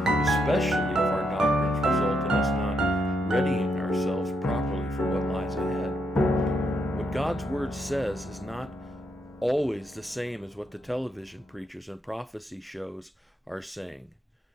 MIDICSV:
0, 0, Header, 1, 2, 480
1, 0, Start_track
1, 0, Key_signature, 3, "minor"
1, 0, Tempo, 417827
1, 95, Time_signature, 3, 2, 24, 8
1, 578, Tempo, 448430
1, 2018, Tempo, 478851
1, 2978, Tempo, 522193
1, 3458, Tempo, 551978
1, 4898, Tempo, 573614
1, 10497, End_track
2, 0, Start_track
2, 0, Title_t, "Grand piano"
2, 0, Program_c, 0, 0
2, 0, Control_c, 0, 64, 127
2, 0, Note_on_c, 0, 40, 94
2, 0, Note_on_c, 0, 54, 60
2, 0, Note_on_c, 0, 61, 64
2, 0, Note_on_c, 0, 70, 67
2, 0, Note_on_c, 0, 85, 106
2, 0, Note_on_c, 0, 97, 127
2, 70, Note_on_c, 0, 95, 125
2, 82, Note_on_c, 0, 83, 108
2, 85, Note_on_c, 0, 38, 87
2, 118, Note_off_c, 0, 85, 0
2, 118, Control_c, 0, 64, 0
2, 119, Note_off_c, 0, 40, 0
2, 119, Note_off_c, 0, 54, 0
2, 122, Note_off_c, 0, 97, 0
2, 123, Note_off_c, 0, 61, 0
2, 125, Note_off_c, 0, 70, 0
2, 294, Control_c, 0, 64, 127
2, 307, Note_off_c, 0, 83, 0
2, 314, Note_on_c, 0, 92, 118
2, 318, Note_off_c, 0, 95, 0
2, 328, Note_on_c, 0, 80, 92
2, 557, Note_off_c, 0, 38, 0
2, 580, Note_on_c, 0, 54, 64
2, 587, Note_on_c, 0, 62, 62
2, 589, Note_on_c, 0, 71, 62
2, 788, Note_off_c, 0, 80, 0
2, 807, Note_on_c, 0, 90, 92
2, 815, Note_off_c, 0, 92, 0
2, 816, Note_on_c, 0, 78, 68
2, 1035, Note_off_c, 0, 54, 0
2, 1038, Note_off_c, 0, 62, 0
2, 1040, Note_off_c, 0, 71, 0
2, 1055, Note_off_c, 0, 78, 0
2, 1063, Note_on_c, 0, 88, 103
2, 1069, Note_off_c, 0, 90, 0
2, 1076, Note_on_c, 0, 76, 80
2, 1082, Note_on_c, 0, 54, 57
2, 1085, Note_on_c, 0, 62, 59
2, 1090, Note_on_c, 0, 71, 60
2, 1509, Note_off_c, 0, 54, 0
2, 1510, Note_off_c, 0, 62, 0
2, 1513, Note_off_c, 0, 71, 0
2, 1516, Note_off_c, 0, 76, 0
2, 1537, Note_on_c, 0, 86, 113
2, 1542, Note_off_c, 0, 88, 0
2, 1547, Note_on_c, 0, 74, 86
2, 1554, Note_on_c, 0, 38, 79
2, 1570, Control_c, 0, 64, 0
2, 1753, Control_c, 0, 64, 127
2, 1983, Note_off_c, 0, 74, 0
2, 2003, Note_on_c, 0, 88, 109
2, 2006, Note_off_c, 0, 38, 0
2, 2011, Note_off_c, 0, 86, 0
2, 2014, Note_on_c, 0, 76, 82
2, 2021, Note_on_c, 0, 54, 58
2, 2026, Note_on_c, 0, 60, 57
2, 2029, Note_on_c, 0, 72, 65
2, 2451, Note_off_c, 0, 54, 0
2, 2454, Note_off_c, 0, 60, 0
2, 2455, Note_off_c, 0, 72, 0
2, 2455, Note_off_c, 0, 76, 0
2, 2470, Note_on_c, 0, 89, 102
2, 2479, Note_on_c, 0, 77, 76
2, 2483, Note_off_c, 0, 88, 0
2, 2485, Note_on_c, 0, 56, 50
2, 2486, Note_on_c, 0, 37, 76
2, 2490, Note_on_c, 0, 61, 52
2, 2497, Note_on_c, 0, 68, 54
2, 2510, Control_c, 0, 64, 0
2, 2684, Control_c, 0, 64, 127
2, 2935, Note_off_c, 0, 56, 0
2, 2938, Note_off_c, 0, 61, 0
2, 2938, Note_off_c, 0, 77, 0
2, 2941, Note_off_c, 0, 68, 0
2, 2943, Note_off_c, 0, 89, 0
2, 2958, Note_on_c, 0, 89, 104
2, 2961, Note_off_c, 0, 37, 0
2, 2973, Note_on_c, 0, 77, 88
2, 2976, Note_on_c, 0, 42, 72
2, 2998, Control_c, 0, 64, 0
2, 3196, Control_c, 0, 64, 127
2, 3421, Note_off_c, 0, 77, 0
2, 3437, Note_on_c, 0, 90, 79
2, 3442, Note_off_c, 0, 42, 0
2, 3448, Note_off_c, 0, 89, 0
2, 3450, Note_on_c, 0, 78, 64
2, 3456, Note_on_c, 0, 54, 55
2, 3458, Note_on_c, 0, 61, 53
2, 3462, Note_on_c, 0, 69, 60
2, 3912, Note_off_c, 0, 54, 0
2, 3913, Note_off_c, 0, 61, 0
2, 3915, Note_off_c, 0, 69, 0
2, 3949, Note_on_c, 0, 54, 52
2, 3951, Note_on_c, 0, 61, 53
2, 3954, Note_on_c, 0, 69, 56
2, 4392, Note_off_c, 0, 54, 0
2, 4393, Note_off_c, 0, 61, 0
2, 4394, Note_off_c, 0, 69, 0
2, 4425, Note_on_c, 0, 37, 72
2, 4448, Control_c, 0, 64, 0
2, 4596, Control_c, 0, 64, 127
2, 4883, Note_off_c, 0, 37, 0
2, 4898, Note_on_c, 0, 54, 56
2, 4904, Note_on_c, 0, 61, 53
2, 4907, Note_on_c, 0, 69, 59
2, 5342, Note_off_c, 0, 78, 0
2, 5346, Note_off_c, 0, 54, 0
2, 5349, Note_off_c, 0, 61, 0
2, 5350, Note_off_c, 0, 69, 0
2, 5370, Note_off_c, 0, 90, 0
2, 5384, Note_on_c, 0, 54, 52
2, 5387, Note_on_c, 0, 61, 50
2, 5390, Note_on_c, 0, 69, 55
2, 5840, Note_off_c, 0, 54, 0
2, 5841, Note_off_c, 0, 61, 0
2, 5843, Note_off_c, 0, 69, 0
2, 5878, Note_on_c, 0, 30, 74
2, 5881, Note_on_c, 0, 37, 70
2, 5883, Note_on_c, 0, 54, 65
2, 5885, Note_on_c, 0, 57, 66
2, 5887, Note_on_c, 0, 61, 68
2, 5891, Control_c, 0, 64, 0
2, 5891, Note_on_c, 0, 66, 63
2, 6035, Control_c, 0, 64, 127
2, 8751, Note_off_c, 0, 30, 0
2, 8753, Note_off_c, 0, 37, 0
2, 8756, Note_off_c, 0, 54, 0
2, 8758, Note_off_c, 0, 57, 0
2, 8759, Note_off_c, 0, 61, 0
2, 8764, Note_off_c, 0, 66, 0
2, 10497, End_track
0, 0, End_of_file